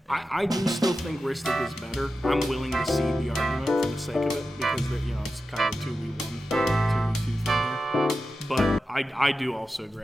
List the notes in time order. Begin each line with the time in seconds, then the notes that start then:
0.50 snare
0.66 snare
0.82 snare
0.97 E2, ride
1.45 F#4 G4 D5 E5, hi-hat pedal, ride
1.77 ride
1.93 B1, ride
2.24 D4 F#4 G4 B4
2.41 cross-stick, hi-hat pedal, ride
2.72 D#2 F4 G4 C5 E5, ride
2.87 D2 E4 F4 G4 C5, ride
3.35 F4 G4 C5 E5, hi-hat pedal, ride
3.66 D4 F4 A4 B4, muted upright bass stroke, ride
3.83 G1, ride
4.14 D4 F4 A4 D5
4.30 cross-stick, hi-hat pedal, ride
4.61 E4 B4 C5 D5, ride
4.77 C2, ride
5.25 B1, hi-hat pedal, ride
5.56 E4 B4 C5 D5, ride
5.72 G1, ride
6.20 cross-stick, hi-hat pedal, ride
6.51 C4 E4 G4 A4 B4 C5 E5, ride
6.67 A1, ride
7.15 hi-hat pedal, ride
7.46 F#4 A4 C5 D5, ride
7.94 D3 C4 E4 F#4 A4
8.10 cross-stick, hi-hat pedal, ride
8.41 ride
8.56 G1 G3 A3 B3 D4 E4 G4 B4 D5, ride